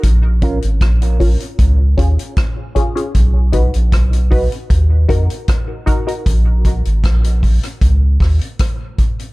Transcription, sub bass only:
\new Staff \with { instrumentName = "Sub bass" } { \clef bass \time 4/4 \key bes \phrygian \tempo 4 = 77 bes,,8. aes,,16 bes,,8. r16 des,8 ees,16 r4 r16 | b,,8. bes,,16 b,,8. r16 ees,8 f,16 r4 r16 | bes,,8. aes,,16 bes,,8. r16 des,8 ees,16 r4 r16 | }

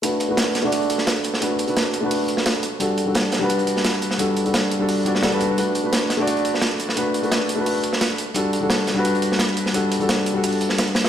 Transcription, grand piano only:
\new Staff \with { instrumentName = "Grand piano" } { \time 4/4 \key b \phrygian \tempo 4 = 173 <a d' fis' b'>8. <a d' fis' b'>4 <a d' fis' d''>2~ <a d' fis' d''>16 | <a d' fis' b'>8. <a d' fis' b'>4 <a d' fis' b'>4.~ <a d' fis' b'>16 r8 | <g d' fis' a'>8. <g d' fis' a'>4 <g d' fis' b'>2~ <g d' fis' b'>16 | <g d' fis' a'>8. <g d' fis' a'>4 <g d' fis' a'>8. <g d' fis' d''>8 <g d' fis' a'>16 <g d' fis' b'>8. |
<a d' fis' b'>8. <a d' fis' b'>4 <a d' fis' d''>2~ <a d' fis' d''>16 | <a d' fis' b'>8. <a d' fis' b'>4 <a d' fis' b'>4.~ <a d' fis' b'>16 r8 | <g d' fis' a'>8. <g d' fis' a'>4 <g d' fis' b'>2~ <g d' fis' b'>16 | <g d' fis' a'>8. <g d' fis' a'>4 <g d' fis' a'>2~ <g d' fis' a'>16 | }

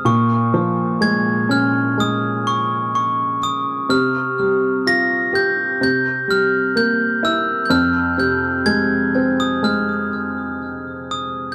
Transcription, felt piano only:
\new Staff \with { instrumentName = "Felt piano" } { \clef bass \time 4/4 \key f \minor \tempo 4 = 62 bes,8 f8 aes8 des'8 aes2 | c8 g8 f'8 g'8 c8 g8 bes8 e'8 | f,8 c8 aes8 c'8 aes2 | }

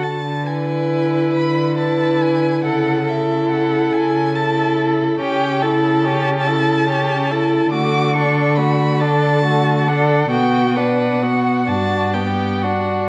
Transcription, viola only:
\new Staff \with { instrumentName = "Viola" } { \time 6/8 \key a \major \tempo 4. = 46 r8 e'4. e'4 | e'8 e'4. e'4 | \key d \major cis'8 e'8 cis'8 e'8 cis'8 e'8 | a8 d'8 a8 d'8 a8 d'8 |
b8 d'8 b8 d'8 b8 d'8 | }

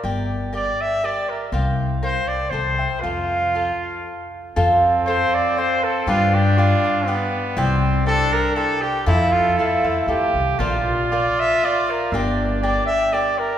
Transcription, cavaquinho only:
\new Staff \with { instrumentName = "Cavaquinho" } { \time 3/4 \key f \major \tempo 4 = 119 <g' bes' d'' g''>4 <g' bes' d'' g''>4 <g' bes' d'' g''>4 | <bes' c'' f'' g''>4 <bes' c'' f'' g''>4 <a' c'' e'' g''>8 <c'' e'' g''>8 | <f' a' c'' f''>4 <f' a' c'' f''>4 r4 | <f' a' c'' f''>4 <f' a' c'' f''>4 <f' a' c'' f''>4 |
<f' g' b' d''>4 <f' g' b' d''>8 <g' b' d''>8 <f' g' b' d''>4 | <e' g' c'' d''>4 <e' g' c'' d''>8 <g' c'' d''>8 <e' g' c'' d''>8 <g' c'' d''>8 | <f' a' c'' f''>4 <f' a' c'' f''>8 <a' c'' f''>8 <f' a' c'' f''>4 | <f' bes' c'' d''>4 <f' bes' c'' d''>4 <f' bes' c'' d''>8 <bes' c'' d''>8 |
<g' bes' d'' g''>4 <g' bes' d'' g''>8 <g' d'' g''>8 <g' bes' d'' g''>4 | }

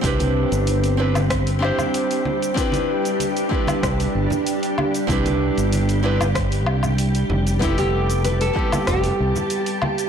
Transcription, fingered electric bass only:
\new Staff \with { instrumentName = "Fingered electric bass" } { \clef bass \time 4/4 \key c \major \tempo 4 = 95 c,8. g,,2 r4 r16 | r2 c,16 r16 g,,16 r4 r16 | c,8. g,,4.~ g,,16 c,4 f,,8~ | f,,4. r8 f,,16 r16 c,16 r4 r16 | }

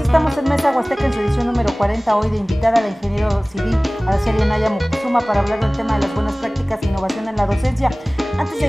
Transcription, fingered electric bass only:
\new Staff \with { instrumentName = "Fingered electric bass" } { \clef bass \time 4/4 \key cis \dorian \tempo 4 = 111 cis,8 r16 e,16 r8. gis,16 r16 cis16 r16 cis,16 r4 | fis,,16 r16 e,,16 r8. fis,,8 gis,,16 r16 gis,,16 cis,16 r16 ais,,16 gis,,16 bis,,16 | cis,8 r16 e,16 r8. gis,16 r16 cis16 r16 cis,16 r4 | fis,,16 r16 e,,16 r8. gis,,8 ais,,8 r8. fis,16 r16 bis,,16 | }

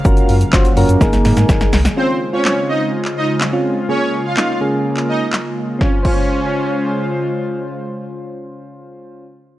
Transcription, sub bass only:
\new Staff \with { instrumentName = "Sub bass" } { \clef bass \time 4/4 \key des \major \tempo 4 = 125 ges,,8 ges,8 ges,,8 ges,16 ges,16 aes,,8 aes,16 aes,16 aes,,8 c,8 | r1 | r1 | r1 |
r1 | }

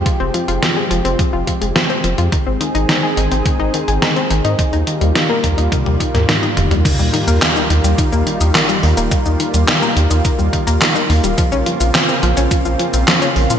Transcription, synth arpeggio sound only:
\new Staff \with { instrumentName = "Synth arpeggio sound" } { \clef bass \time 4/4 \key ees \mixolydian \tempo 4 = 106 f16 c'16 f16 f'16 f16 aes16 f16 c'16 f16 f'16 f16 aes16 f16 c'16 f16 f'16 | ees16 c'16 ees16 ees'16 ees16 aes'16 ees16 c'16 ees16 ees'16 ees16 aes'16 ees16 c'16 ees16 ees'16 | ees16 ees'16 ees16 g16 ees16 bes16 ees16 ees'16 ees16 g16 ees16 bes16 ees16 ees'16 ees16 g16 | ees16 g16 ees16 bes16 ees16 ees'16 ees16 g16 ees16 bes16 ees16 ees'16 ees16 g16 ees16 bes16 |
ees16 ees'16 ees16 g16 ees16 bes16 ees16 ees'16 ees16 g16 ees16 bes16 ees16 ees'16 ees16 g16 | f16 des'16 f16 f'16 f16 c'16 f16 des'16 f16 f'16 f16 c'16 f16 des'16 f16 f'16 | }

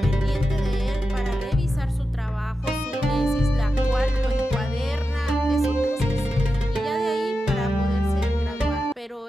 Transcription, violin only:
\new Staff \with { instrumentName = "Violin" } { \time 4/4 \tempo 4 = 81 r2. r8 ees''8 | d''4 c''8. c''16 bes'4 d''8 c''8 | bes'8. bes'16 a'4 g'4 bes'8 d''8 | }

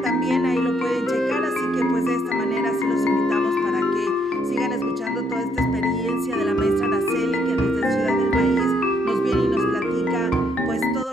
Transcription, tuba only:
\new Staff \with { instrumentName = "Tuba" } { \clef bass \time 11/8 \key f \minor \tempo 4 = 120 f,4. c,4. f,4. ees,4 | des,4. aes,,4 r8 des,4. c,4 | f,4. g,4. f,4. g,4 | f,4 r8 c,4. f,4. ees,4 | }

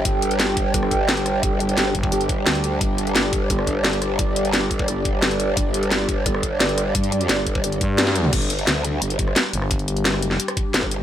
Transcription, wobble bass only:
\new Staff \with { instrumentName = "Wobble bass" } { \clef bass \time 4/4 \key c \dorian \tempo 4 = 174 g,,1 | g,,4 g,,8 r8 g,,4 d,4 | g,,1 | g,,1 |
g,,1 | g,4 g,,4. r4. | g,,4 d,4 g,,8 g,,8 r4 | r2. g,,4 | }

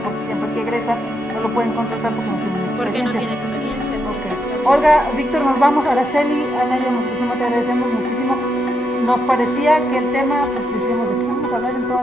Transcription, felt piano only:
\new Staff \with { instrumentName = "Felt piano" } { \time 4/4 \key b \minor \tempo 4 = 120 a16 r16 d'16 a16 fis'16 d'16 a16 d'16 a16 r16 d'16 a16 fis'16 d'16 a16 d'16 | a16 r16 d'16 a16 fis'16 d'16 a16 d'16 a16 r16 d''16 a16 cis'16 r16 cis'16 a16 | b16 r16 fis'16 b16 b'16 fis'16 b16 fis'16 b16 r16 fis'16 b16 b'16 fis'16 b16 fis'16 | b16 r16 fis'16 b16 b'16 fis'16 b16 fis'16 b16 r16 fis'16 b16 b'16 fis'16 b16 fis'16 |
b16 r16 fis'16 b16 b'16 fis'16 b16 fis'16 b16 r16 fis'16 b16 b'16 fis'16 b16 fis'16 | b16 r16 fis'16 b16 b'16 fis'16 b16 fis'16 b16 r16 fis'16 b16 b'16 fis'16 b16 fis'16 | }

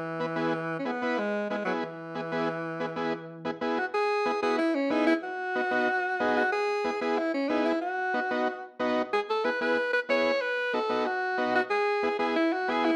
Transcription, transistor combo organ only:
\new Staff \with { instrumentName = "Transistor combo organ" } { \time 4/4 \key e \major \tempo 4 = 185 r8 <b e' b'>8 <b e' gis'>8 r4 <b e' gis'>8 <b e' b'>8 r8 | r8 <b e' gis'>8 <b e' gis'>8 r4 <b e' gis'>8 <b e' gis'>8 r8 | r8 <b e' gis'>8 <b e' gis'>8 r4 <b e' gis'>8 <b e' gis'>8 r8 | r4 <b e' gis'>8 <b e' fis'>8 r4 <b e' gis'>8 r8 |
r4 <b dis' fis'>8 <b dis' fis'>8 r4 <b dis' gis'>8 r8 | r4 <b e' gis'>8 <b e' gis'>8 r4 <b e' gis'>8 r8 | r4 <b dis' fis'>8 <b dis' fis'>8 r4 <b dis' fis'>8 r8 | r4 <b e' gis'>8 <b e' gis'>8 r4 <b e' gis'>8 r8 |
r4 <b dis' fis'>8 <b dis' fis'>8 r4 <b dis' fis'>8 r8 | r4 <b e' gis'>8 <b e' gis'>8 r4 <b e' gis'>8 r8 | }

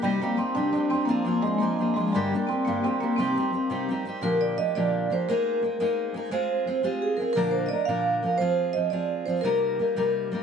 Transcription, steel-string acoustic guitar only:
\new Staff \with { instrumentName = "Steel-string acoustic guitar" } { \time 6/8 \key c \minor \tempo 4. = 115 <c g c' ees' g'>8 <g c' ees' g'>8 <g c' ees' g'>8 <c g c' ees' g'>8 <g c' ees' g'>8 <g c' ees' g'>8 | <f c' f' aes'>8 <f c' f' aes'>8 <f c' f' aes'>8 <f c' f' aes'>8 <f c' f' aes'>8 <f c' f' aes'>8 | <g, d g bes d' g'>8 <g bes d' g'>8 <g bes d' g'>8 <g, d g bes d' g'>8 <g bes d' g'>8 <g bes d' g'>8 | <c g c' ees' g'>8 <g c' ees' g'>8 <g c' ees' g'>8 <c g c' ees' g'>8 <g c' ees' g'>8 <g c' ees' g'>8 |
<bes, d f bes d' g'>4 <f bes d' g'>8 <bes, d f bes d' g'>4 <f bes d' g'>8 | <aes bes ees' aes'>4 <aes bes ees' aes'>8 <aes bes ees' aes'>4 <aes bes ees' aes'>8 | <aes c' f' aes'>4 <aes c' f' aes'>8 <aes c' f' aes'>4 <aes c' f' aes'>8 | <bes, d f bes d' bes'>4 <f bes d' bes'>8 <bes, d f bes d' bes'>4 <f bes d' bes'>8 |
<f c' f' aes'>4 <f c' f' aes'>8 <f c' f' aes'>4 <f c' f' aes'>8 | <c g bes ees' bes'>4 <g bes ees' bes'>8 <c g bes ees' bes'>4 <g bes ees' bes'>8 | }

